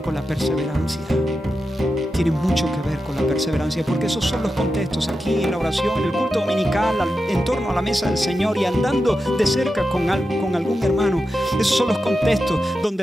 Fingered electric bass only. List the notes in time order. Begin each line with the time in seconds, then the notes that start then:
0.05 C2
0.75 D#2
1.10 D#2
1.45 C2
2.14 D#2
2.49 D#2
2.85 C2
3.53 D#2
3.88 D#2
4.22 C2
4.92 D#2
5.27 D#2
5.61 C2
5.96 G2
6.31 G2
6.65 C2
7.00 F2
7.35 C2
7.69 C2
8.04 D2
8.39 G2
8.74 D2
9.09 D2
9.44 G2
9.78 C2
10.13 G2
10.47 G2
10.82 C2
11.17 C2
11.52 G2
11.87 G2
12.22 C2
12.56 F2